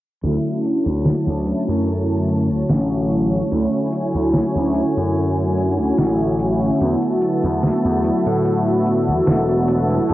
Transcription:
0.21 D2 D3 F#3 A3 C#4 E4 F#4 C#5 A5, closed hi-hat
0.45 closed hi-hat
0.64 closed hi-hat
0.86 D2, closed hi-hat
1.05 snare, closed hi-hat
1.27 D2, closed hi-hat
1.45 D3 F#3 A3 C#4 E4, closed hi-hat
1.68 F#2, closed hi-hat
1.87 closed hi-hat
2.09 closed hi-hat
2.28 closed hi-hat
2.50 D2, closed hi-hat
2.69 A1, snare, closed hi-hat
2.91 closed hi-hat
3.10 closed hi-hat
3.32 closed hi-hat
3.50 D2 D3 F#3 A3 C#4 E4 G#5, closed hi-hat
3.73 closed hi-hat
3.93 closed hi-hat
4.14 D2, closed hi-hat
4.34 snare, closed hi-hat
4.56 D2, closed hi-hat
4.74 D3 F#3 A3 C#4 E4, closed hi-hat
4.97 F#2, closed hi-hat
5.16 closed hi-hat
5.38 closed hi-hat
5.57 closed hi-hat
5.79 D2, closed hi-hat
5.98 A1, snare, closed hi-hat
6.20 closed hi-hat
6.39 closed hi-hat
6.61 closed hi-hat
6.79 E2 D3 F#3 A3 B3 E4 E5 A5, closed hi-hat
7.02 closed hi-hat
7.22 closed hi-hat
7.43 E2, closed hi-hat
7.63 snare, closed hi-hat
7.85 E2, closed hi-hat
8.03 D3 F#3 A3 B3 E4, closed hi-hat
8.26 A2, closed hi-hat
8.45 closed hi-hat
8.67 closed hi-hat
8.86 closed hi-hat
9.08 E2, closed hi-hat
9.27 E1, snare, closed hi-hat
9.49 closed hi-hat
9.68 closed hi-hat
9.90 closed hi-hat
10.08 E2 D3 F#3 A3 B3, closed hi-hat

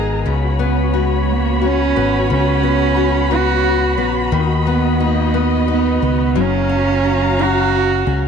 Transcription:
Already playing: G#1 G#2 B3 D#4 G#4 A#4 A#5
0.25 C#2 C#3 F#4 C#5 B5
0.59 B3
0.63 B3
0.94 F#4
0.98 G#3
1.32 A#3
1.62 F#4
1.66 C#4
1.96 G#1 B3
2.30 C#2 C#3
2.34 C#4
2.63 B3
2.97 F#4
3.31 B3
3.36 F#4
3.64 F#4
3.98 A#1 B3
4.32 D#2 D#3 D#5
4.67 B3
5.00 A#3 D#4
5.34 B3
5.68 D#4
5.73 B3
6.02 C#2 B3
6.35 F#1 F#3 F#4 F5 A#5
6.41 C#4
6.69 C#4
7.39 C#4
7.43 F#4
8.07 C#2 C#4

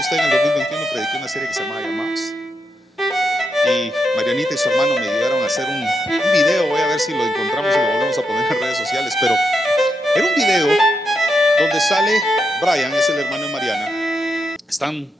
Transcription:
0.06 F#5
0.18 E5
0.32 D5
0.60 E5
0.72 D#5
1.00 G5
1.15 F#5
1.28 E5
1.56 G4
1.85 E4
2.99 G4
3.13 F#5
3.40 E5
3.53 D5
3.66 C5
3.93 D5
4.05 C5
4.31 B4
4.45 C5
4.56 D5
4.70 C5
4.97 E5
5.08 D5
5.21 C5
5.47 D5
5.58 G5
5.84 F#5
6.10 E4
6.21 D5
6.48 C5
6.59 B4
6.72 A4
6.99 B4
7.10 A4
7.35 G4
7.49 A4
7.61 G3
7.74 A4
8.01 C5
8.12 B4
8.26 A4
8.51 B4
8.62 E5
8.87 F#5
9.13 G5
9.26 F#5
9.53 E5
9.65 D5
9.78 C5
10.04 D5
10.15 E5
10.41 F#5
10.54 G5
10.66 G#4
10.79 A5
11.06 G#5
11.18 E5
11.30 D5
11.57 E5
11.70 G#5
11.97 A5
12.11 B5
12.24 A4
12.38 G5
12.65 F#5
12.78 E5
12.91 D5
13.19 E5
13.32 D#5
13.59 G5
13.74 F#5
13.86 E4 E5

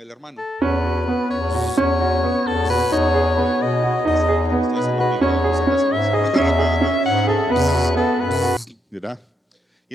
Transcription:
0.38 A4
0.62 E2 C#4 B4
0.85 F#4
1.08 B3
1.30 E2 C#5
1.55 F#4
1.77 E2 C#4 C#5
2.00 F#4
2.23 B3
2.46 E2 A4
2.69 F#4 B4
2.91 E2 D#4 C#5
3.14 G#4
3.37 B3
3.60 B2 D#5
3.82 F#4
4.05 E2 D#4 D#5
4.29 G#4
4.52 B3
4.75 B2 B4
4.98 F#4 B4
5.21 E2 C#4 C#5
5.44 G#4
5.67 C#4
5.90 G#2 E5
6.13 G#4 D#5
6.36 E2 C#4 E5
6.59 G#4
6.81 C#4
7.04 G#2 F#5
7.27 G#4 A4
7.50 E2 B3 B4
7.73 F#4
7.96 B3 A4
8.19 F#2 B4
8.42 F#4

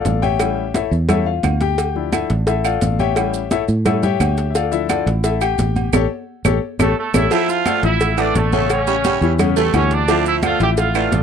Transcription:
Already playing: F4 A4 D5 F5
0.05 A1, cowbell, high conga, low timbale, maracas
0.22 G4 C#5 E5 G5, high conga, low agogo, maracas
0.40 G3 C#4 E4, cowbell, high conga, low agogo, claves, maracas
0.57 high conga
0.74 E4 A4 C#5 E5, cowbell, high conga, low agogo, maracas
0.91 E2, high conga, maracas
1.09 G3 C#4 E4 A4 C#5 E5, cowbell, high conga, low conga, low agogo, claves, maracas
1.26 F4 F5, high conga
1.43 D2, cowbell, high conga, low timbale, low agogo, claves, maracas
1.61 G4 G5, cowbell, high conga, maracas
1.78 cowbell, low agogo, maracas
1.95 F3 D4 E4, high conga
2.13 E4 A4 E5, cowbell, high conga, low agogo, claves, maracas
2.30 A1, cowbell, high conga, maracas
2.47 E4 A4 E5, cowbell, high conga, low agogo, maracas
2.65 F4 A4 D5 F5, high conga, low agogo, claves, maracas
2.81 A1, cowbell, high conga, maracas
2.99 G4 C#5 E5 G5, high conga, low agogo, maracas
3.16 G3 C#4 E4, cowbell, high conga, low agogo, claves, maracas
3.34 high conga, maracas
3.51 E4 A4 C#5 E5, cowbell, high conga, low agogo, maracas
3.68 A2, high conga, maracas
3.85 G3 C#4 E4 A4 C#5 E5, cowbell, high conga, low conga, low agogo, claves, maracas
4.03 G4 C#5 E5 G5, high conga, low conga, maracas
4.20 D2, cowbell, high conga, low agogo, claves, maracas
4.37 cowbell, maracas
4.50 E5
4.55 F4 A4 D5 F5, cowbell, high conga, low agogo, maracas
4.71 F3 D4 E4 A4 E5, high conga, maracas
4.89 D4 F4 A4 D5, cowbell, high conga, low agogo, claves, maracas
5.06 A1, cowbell, high conga, maracas
5.24 E4 A4 E5, cowbell, high conga, low agogo, maracas
5.41 G4 G5, high conga, low agogo, claves, maracas
5.58 A1, cowbell, high conga, maracas
5.76 high conga, low agogo, maracas
5.93 A1 G4 A4 C#5, cowbell, high conga, high timbale, claves, maracas
6.45 A1 G4 A4 C#5, cowbell, high conga, high timbale, claves, maracas
6.79 A1 A3 G4 A4 C#5, cowbell, high conga, high timbale, claves, maracas
6.97 A3 A4
7.14 A1 E4 G4 A4 C#5 E5, cowbell, high conga, high timbale, claves, maracas
7.31 F3 E4 E5, cowbell, high conga, low agogo, maracas
7.48 F4 F5, high conga, maracas
7.66 A3 A4 D5, cowbell, high conga, low agogo, claves, maracas
7.83 A1 F3 E4 E5, cowbell, high conga, maracas
8.00 cowbell, high conga, low agogo, maracas
8.17 E3 A3 D4 A4 D5, high conga, low agogo, claves, maracas
8.35 A1 A3 A4, cowbell, high conga, maracas
8.53 C#3 A3 C#4 A4 C#5, high conga, low agogo, maracas
8.70 C#4 C#5, cowbell, high conga, low agogo, claves, maracas
8.87 C#3 G3 C#4 C#5, high conga, maracas
9.04 G3, cowbell, high conga, low agogo, maracas
9.21 E2 E3 E4 G4, high conga, maracas
9.39 C#3 C#4 C#5, cowbell, high conga, low conga, low agogo, claves, maracas
9.56 E3 A3 E4 G4 A4, maracas
9.74 D2 E3 C#4 E4 G4 C#5, cowbell, high conga, low agogo, claves, maracas
9.91 D4 D5, cowbell, maracas
10.08 F3 E4 E5, cowbell, high conga, low agogo, maracas
10.26 E4 E5, high conga, maracas
10.43 A3 F4 A4 D5 F5, cowbell, high conga, low agogo, claves, maracas
10.60 A1 F3 E4 G4 E5 G5, cowbell, high conga, maracas
10.77 F4 F5, cowbell, high conga, low agogo, maracas
10.95 E3 A3 A4 D5, high conga, low agogo, claves, maracas
11.12 A1, cowbell, high conga, low timbale, maracas

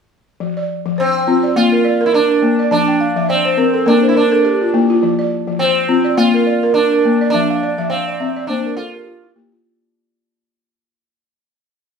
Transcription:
0.40 F3
0.57 D5
0.86 F3
0.98 C4 C5
1.27 C4 F4
1.43 D5
1.56 A#3 F4
1.72 A#4
1.85 D5
2.01 A#4
2.06 E4
2.13 D4 A#4
2.29 A#4
2.42 A#3
2.59 D5
2.71 F3 D4 A5
2.88 G5
3.00 F5
3.16 F3 E5
3.29 C4 D5
3.45 C5
3.57 C4 A#4
3.74 A4
3.86 A#3 D4 A#4
4.02 C5
4.09 E4
4.15 D4 A#4
4.32 A4 A#4
4.45 G4
4.62 F4
4.74 A#3 E4
4.90 F4
5.03 F3
5.19 D5
5.47 F3
5.59 C4 C5
5.88 C4 F4
6.04 D5
6.17 A#3 F4
6.34 A#4
6.46 D5
6.63 A#4
6.74 D4 A#4
6.92 A#4
7.05 A#3
7.21 D5
7.30 F3 D4 E5
7.50 F5
7.63 D5
7.78 F3 E5
7.90 C4 F5
8.08 D5
8.20 C4 E5
8.37 D5
8.47 A#3 D4 C5
8.66 A#4
8.77 F4 A4
8.94 G4 A#4
9.07 F4
9.23 E4
9.36 A#3 G4
9.52 F4

